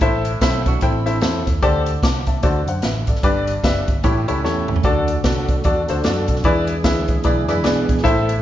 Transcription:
0.01 fingered electric bass A1, upright piano A2 E4 A4 C5 E5, kick, closed hi-hat
0.25 closed hi-hat
0.41 fingered electric bass B1, clean electric guitar C4 E4, upright piano E4 A4 C5 E5, kick, snare, closed hi-hat
0.66 clean electric guitar D4 F#4, kick, closed hi-hat
0.81 fingered electric bass A1, clean electric guitar C4 E4, upright piano E4 A4 C5 G5, kick, closed hi-hat
1.06 upright piano E4 A4 C5 E5, snare, closed hi-hat
1.21 fingered electric bass E2, upright piano E4 A4 C5 E5, snare, closed hi-hat
1.47 fingered electric bass D#2, kick, closed hi-hat
1.62 fingered electric bass D2, upright piano D3 G4 A4 C5 D5, kick, closed hi-hat
1.86 closed hi-hat
2.03 fingered electric bass C2, upright piano A5 D6, kick, snare, closed hi-hat
2.26 upright piano E5 A5, kick, closed hi-hat
2.43 fingered electric bass D2, upright piano D3 F#4 A4 C5 D5, kick, closed hi-hat
2.67 fingered electric bass F#2, upright piano C5 F#5, closed hi-hat
2.82 fingered electric bass A1, upright piano B4 E5, snare, closed hi-hat
3.07 fingered electric bass G#1, upright piano A4 D5, kick, closed hi-hat
3.15 snare
3.23 fingered electric bass G1, upright piano G2 D4 G4 B4 D5, kick, closed hi-hat
3.47 closed hi-hat
3.63 fingered electric bass F#1, upright piano D4 G4 B4 E5, kick, snare, closed hi-hat
3.88 fingered electric bass G1, kick, closed hi-hat
4.04 fingered electric bass A1, upright piano A2 E4 G4 A4 C#5, clean electric guitar E4 G4, kick, closed hi-hat
4.28 fingered electric bass C#2, clean electric guitar C#4 E4, upright piano E4 G4 A4 C#5, closed hi-hat
4.44 fingered electric bass E2, clean electric guitar A3 C#4, upright piano E4 G4 A4 C#5, snare
4.68 fingered electric bass D#2, mid tom
4.76 floor tom
4.83 fingered electric bass D2, upright piano D3 D4 F#4 A4 D5, tonewheel organ D4 F#4 A4, kick, closed hi-hat
5.08 closed hi-hat
5.24 fingered electric bass C2, upright piano D4 F#4 A4 D5, kick, snare, closed hi-hat
5.48 kick, closed hi-hat
5.64 fingered electric bass E2, upright piano D4 F#4 A4 D5, kick, closed hi-hat
5.88 fingered electric bass D2, upright piano D4 F#4 A4 C5, snare, closed hi-hat
6.04 fingered electric bass F#2, upright piano D4 F#4 A4 D5, snare, closed hi-hat
6.28 fingered electric bass B1, kick, closed hi-hat
6.36 snare
6.44 fingered electric bass E2, tonewheel organ E3 G#3 B3 G#4, upright piano E3 E4 G#4 B4 D5, kick, closed hi-hat
6.67 closed hi-hat
6.84 fingered electric bass D2, upright piano E4 G#4 B4 E5, kick, snare, closed hi-hat
7.08 kick, closed hi-hat
7.24 fingered electric bass B1, upright piano E4 G#4 B4 D5, clean electric guitar E4 G#4, kick, closed hi-hat
7.48 fingered electric bass F#2, upright piano E4 G#4 B4 D5, clean electric guitar E4, snare, closed hi-hat
7.64 fingered electric bass B1, clean electric guitar B3 D4, upright piano E4 G#4 B4 D5, snare, closed hi-hat
7.89 fingered electric bass A#1, kick, closed hi-hat
7.98 snare
8.04 fingered electric bass A1, upright piano A2 E4 A4 C5 E5, tonewheel organ E4, kick, closed hi-hat
8.29 closed hi-hat

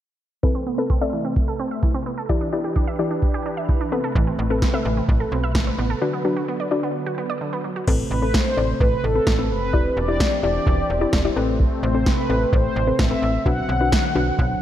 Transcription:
0.43 analog synth pad C3 A3 B4, synth arpeggio sound E3, synth pluck C4 A4 B4, kick
0.55 synth arpeggio sound C4
0.67 synth arpeggio sound B3
0.78 synth pluck C4 A4 B4, synth arpeggio sound A4
0.90 synth arpeggio sound C4, kick
1.01 synth pluck C4 A4 D5, synth arpeggio sound E5
1.13 synth arpeggio sound E3
1.25 synth arpeggio sound C4
1.36 kick
1.48 synth arpeggio sound A4
1.59 synth arpeggio sound C4
1.71 synth arpeggio sound E5
1.83 synth arpeggio sound E3, kick
1.94 synth arpeggio sound C4
2.06 synth arpeggio sound B3
2.18 synth arpeggio sound A4
2.29 synth arpeggio sound E3, analog synth pad E3 D4 G4, synth pluck E4 G4 D5, kick
2.41 synth arpeggio sound D4
2.53 synth arpeggio sound B3, synth pluck E4 G4 D5
2.64 synth arpeggio sound G4
2.76 synth arpeggio sound D4, kick
2.87 synth arpeggio sound E5
2.99 synth arpeggio sound E3, synth pluck E4 G4 D5
3.11 synth arpeggio sound D4
3.22 kick
3.34 synth arpeggio sound G4
3.46 synth arpeggio sound D4
3.57 synth arpeggio sound E5
3.69 synth arpeggio sound E3, kick
3.81 synth arpeggio sound D4
3.92 analog synth pad C3 A3, synth arpeggio sound B3, synth pluck C4 A4 B4
4.04 synth arpeggio sound A4
4.15 fm bass A1, synth arpeggio sound E3, kick
4.27 synth arpeggio sound C4
4.39 fm bass A1, synth arpeggio sound B3
4.50 synth pluck C4 A4 B4, synth arpeggio sound A4
4.62 synth arpeggio sound C4, kick, snare
4.74 synth pluck C4 A4 B4, synth arpeggio sound E5
4.85 fm bass A1, synth arpeggio sound E3
4.97 synth arpeggio sound C4
5.09 fm bass A1, kick
5.20 synth arpeggio sound A4
5.32 fm bass B1, synth arpeggio sound C4
5.44 synth arpeggio sound E5
5.55 fm bass A1, synth arpeggio sound E3, kick, snare
5.67 synth arpeggio sound C4
5.78 fm bass A1, synth arpeggio sound B3
5.90 synth arpeggio sound A4
6.02 analog synth pad D3 F#3, synth arpeggio sound D3, synth pluck D4 F#4 B4
6.13 synth arpeggio sound B3
6.25 synth arpeggio sound F#3, synth pluck D4 F#4 B4
6.37 synth arpeggio sound F#4
6.48 synth arpeggio sound B3
6.60 synth arpeggio sound D5
6.71 synth arpeggio sound D3, synth pluck D4 F#4 D5
6.83 synth arpeggio sound B3
7.06 synth arpeggio sound F#4
7.18 synth arpeggio sound B3
7.30 synth arpeggio sound D5
7.41 synth arpeggio sound D3
7.53 synth arpeggio sound B3
7.64 synth arpeggio sound F#3
7.76 synth arpeggio sound F#4
7.87 fm bass A1, analog synth pad C3 A3 C4, synth pluck C4 A4 B4, kick, crash
8.11 fm bass A1, analog polysynth B4
8.22 synth pluck C4 A4 B4
8.34 analog polysynth C5, kick, snare
8.57 fm bass A1, synth pluck C4 A4 D5
8.80 fm bass A1, analog polysynth B4, kick
9.04 fm bass A1, analog polysynth A4
9.15 synth pluck C4 A4 B4
9.27 fm bass A1, kick, snare
9.39 synth pluck C4 A4 B4
9.50 fm bass F#1, analog polysynth B4
9.73 fm bass E1, analog synth pad E3 D4 G4, synth pluck E4 G4 D5, kick
9.97 fm bass E1, analog polysynth D5
10.08 synth pluck E4 G4 D5
10.20 kick, snare
10.43 fm bass E1, synth pluck E4 G4 D5, analog polysynth D5
10.67 fm bass E1, kick
10.90 fm bass E1
11.01 synth pluck E4 G4 D5
11.13 fm bass E1, kick, snare
11.25 synth pluck E4 G4 D5
11.36 fm bass A1, analog synth pad C3 A3, synth pluck C4 A4 B4
11.60 kick
11.83 fm bass A1, analog polysynth C5
11.94 synth pluck C4 A4 C5
12.06 analog polysynth B4, kick, snare
12.29 fm bass A1, synth pluck C4 A4 B4
12.53 fm bass A1, analog polysynth C5, kick
12.76 fm bass A1
12.87 synth pluck C4 A4 B4
12.99 fm bass A1, analog polysynth E5, kick, snare
13.11 synth pluck C4 A4 B4
13.22 fm bass A1
13.46 fm bass B1, analog synth pad D3 F#3, synth pluck D4 F#4 B4, analog polysynth F#5, kick
13.69 fm bass B1
13.81 synth pluck D4 F#4 B4
13.92 kick, snare
14.15 fm bass B1, synth pluck D4 F#4 B4
14.39 fm bass B1, kick

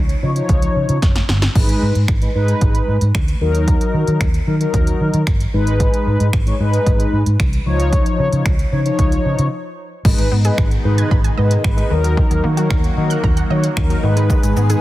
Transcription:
Already playing: fingered electric bass C#2
0.09 closed hi-hat
0.22 fingered electric bass C#3, analog polysynth F3 D#4 C#5
0.36 analog polysynth F3 D#4 C#5, closed hi-hat
0.49 fingered electric bass C#2, kick, closed hi-hat
0.62 closed hi-hat
0.76 fingered electric bass C#3
0.89 fingered electric bass C#3, closed hi-hat
1.02 fingered electric bass F#1, kick, snare, closed hi-hat
1.16 snare, closed hi-hat
1.29 fingered electric bass G1, snare
1.42 snare, closed hi-hat
1.55 fingered electric bass G#1, analog polysynth G#3 D#4 B4, kick, crash
1.69 closed hi-hat
1.82 fingered electric bass G#2
1.95 fingered electric bass G#2, closed hi-hat
2.08 fingered electric bass G#1, finger snap, kick, closed hi-hat
2.21 analog polysynth G#3 D#4 B4, closed hi-hat
2.35 fingered electric bass G#2, analog polysynth G#3 D#4 B4
2.48 closed hi-hat
2.61 fingered electric bass G#1, kick, closed hi-hat
2.75 closed hi-hat
2.88 fingered electric bass G#2
3.01 fingered electric bass G#2, closed hi-hat
3.15 fingered electric bass D2, finger snap, kick, closed hi-hat
3.28 closed hi-hat
3.41 fingered electric bass D#2, analog polysynth F#3 D#4 A#4
3.55 closed hi-hat
3.68 kick, closed hi-hat
3.81 closed hi-hat
3.94 fingered electric bass D#3
4.07 fingered electric bass D#3, closed hi-hat
4.21 fingered electric bass D#2, finger snap, kick, closed hi-hat
4.34 closed hi-hat
4.47 fingered electric bass D#3, analog polysynth F#3 D#4 A#4
4.60 analog polysynth F#3 D#4 A#4, closed hi-hat
4.74 fingered electric bass D#2, kick, closed hi-hat
4.87 closed hi-hat
5.01 fingered electric bass D#3
5.14 fingered electric bass D#3, closed hi-hat
5.27 fingered electric bass G1, finger snap, kick, closed hi-hat
5.40 closed hi-hat
5.53 fingered electric bass G#1, analog polysynth G#3 D#4 B4
5.67 closed hi-hat
5.80 kick, closed hi-hat
5.94 closed hi-hat
6.07 fingered electric bass G#2
6.20 fingered electric bass G#2, closed hi-hat
6.33 fingered electric bass G#1, finger snap, kick, closed hi-hat
6.46 analog polysynth G#3 D#4 C#5, closed hi-hat
6.60 fingered electric bass G#2, analog polysynth G#3 D#4 B4
6.74 closed hi-hat
6.87 fingered electric bass G#1, kick, closed hi-hat
7.00 closed hi-hat
7.13 fingered electric bass G#2
7.26 fingered electric bass G#2, closed hi-hat
7.40 fingered electric bass C2, finger snap, kick, closed hi-hat
7.53 closed hi-hat
7.66 fingered electric bass C#2, analog polysynth F3 D#4 C#5
7.80 closed hi-hat
7.93 kick, closed hi-hat
8.06 closed hi-hat
8.19 fingered electric bass C#3
8.33 fingered electric bass C#3, closed hi-hat
8.46 fingered electric bass C#2, finger snap, kick, closed hi-hat
8.59 closed hi-hat
8.72 fingered electric bass C#3, analog polysynth F3 D#4 C#5
8.85 analog polysynth F3 D#4 C#5, closed hi-hat
8.99 fingered electric bass C#2, kick, closed hi-hat
9.12 closed hi-hat
9.25 fingered electric bass C#3
9.39 fingered electric bass C#3, closed hi-hat
10.05 fingered electric bass G#1, analog synth pad B2 D#3 G#3 D#4, synth arpeggio sound D#3, analog polysynth G#3 D#4 B4, kick, crash
10.18 fingered electric bass G#1, synth arpeggio sound G#3, closed hi-hat
10.32 fingered electric bass G#2, synth arpeggio sound B3
10.45 analog polysynth G#3 D#4 B4, synth arpeggio sound G#4, closed hi-hat
10.58 fingered electric bass G#1, finger snap, kick
10.71 closed hi-hat
10.84 fingered electric bass G#2, analog polysynth G#3 D#4 B4
10.98 synth arpeggio sound G#6, closed hi-hat
11.11 fingered electric bass G#1, synth arpeggio sound B5, kick
11.24 synth arpeggio sound G#5, closed hi-hat
11.37 fingered electric bass G#2, analog polysynth G#3 D#4 B4, synth arpeggio sound D#5
11.51 closed hi-hat
11.64 fingered electric bass G#1, analog polysynth G#3 D#4 B4, synth arpeggio sound B3, finger snap, kick
11.77 synth arpeggio sound G#3, closed hi-hat
11.91 fingered electric bass D#2, synth arpeggio sound D#3, analog polysynth F#3 D#4 A#4, analog synth pad F#3 A#3 F#4
12.04 synth arpeggio sound F#3, closed hi-hat
12.17 synth arpeggio sound D#3, kick
12.31 fingered electric bass D#2, synth arpeggio sound F#3, closed hi-hat
12.44 fingered electric bass D#3, synth arpeggio sound A#3
12.57 analog polysynth F#3 D#4 A#4, synth arpeggio sound F#4, closed hi-hat
12.71 fingered electric bass D#2, finger snap, kick
12.84 closed hi-hat
12.97 fingered electric bass D#3, analog polysynth F#3 D#4 A#4
13.10 synth arpeggio sound F#6, closed hi-hat
13.24 fingered electric bass D#2, synth arpeggio sound A#5, kick
13.37 synth arpeggio sound F#5, closed hi-hat
13.50 fingered electric bass D#3, analog polysynth F#3 D#4 C#5, synth arpeggio sound D#5
13.64 closed hi-hat
13.76 fingered electric bass D#2, analog polysynth F#3 D#4 A#4, synth arpeggio sound A#3, finger snap, kick
13.90 synth arpeggio sound F#3, closed hi-hat
14.03 fingered electric bass G#2, synth arpeggio sound D#3, analog polysynth G#3 D#4 B4, analog synth pad G#3 B3 G#4
14.16 synth arpeggio sound G#3, closed hi-hat
14.30 synth arpeggio sound D#3, kick, shaker
14.43 fingered electric bass G#1, synth arpeggio sound G#3, closed hi-hat, shaker
14.56 fingered electric bass G#2, synth arpeggio sound B3, shaker
14.69 analog polysynth G#3 D#4 B4, synth arpeggio sound G#4, closed hi-hat, shaker

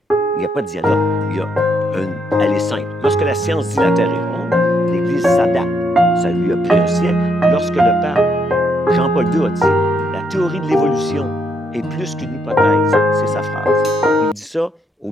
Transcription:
0.10 upright piano G#4
0.83 steel-string acoustic guitar G#2 D#3 C4 D#4 G#4, upright piano D#4 A#4
1.21 steel-string acoustic guitar C4
1.56 steel-string acoustic guitar D#3 D#4, upright piano C5
1.95 steel-string acoustic guitar C4
2.31 steel-string acoustic guitar G#2 G#4, upright piano D#4 C5
3.04 steel-string acoustic guitar G2, upright piano G#4
3.42 steel-string acoustic guitar G#2
3.77 steel-string acoustic guitar A#2 F3 A#3 C#4, upright piano C#4 A#4
3.81 steel-string acoustic guitar F4
4.15 steel-string acoustic guitar A#3
4.52 steel-string acoustic guitar F3 C#4, upright piano C5
4.88 steel-string acoustic guitar A#3
5.24 steel-string acoustic guitar F2 F4, upright piano F4 C#5
5.96 steel-string acoustic guitar F3 C#4, upright piano F5
6.35 steel-string acoustic guitar A#3
6.70 steel-string acoustic guitar F2 F3 G#3 D#4 G#4, upright piano G#4 D#5
7.07 steel-string acoustic guitar G#3
7.42 steel-string acoustic guitar F3 D#4, upright piano D#5
7.79 steel-string acoustic guitar G#3, upright piano F5
8.15 steel-string acoustic guitar C3 G#4, upright piano G#4 D#5
8.51 upright piano C5
8.87 steel-string acoustic guitar F3 D#4, upright piano G#4
9.26 steel-string acoustic guitar G#3
9.61 steel-string acoustic guitar G2 D#3 A#3 D#4 G4, upright piano G4 A#4
9.99 steel-string acoustic guitar A#3
10.34 steel-string acoustic guitar D#3 D#4
10.71 steel-string acoustic guitar A#3, upright piano A#3 G4
11.08 steel-string acoustic guitar G2 D#4
11.83 steel-string acoustic guitar D#3 D#4
12.21 steel-string acoustic guitar A#3
12.51 upright piano C5
12.57 steel-string acoustic guitar G#2, upright piano D#4 A#4
12.93 steel-string acoustic guitar D#3, upright piano G#4 C5
13.30 steel-string acoustic guitar C4
13.66 steel-string acoustic guitar C4, upright piano G#4 C5
13.85 steel-string acoustic guitar D#4
14.03 upright piano D#4 A#4, steel-string acoustic guitar G#4

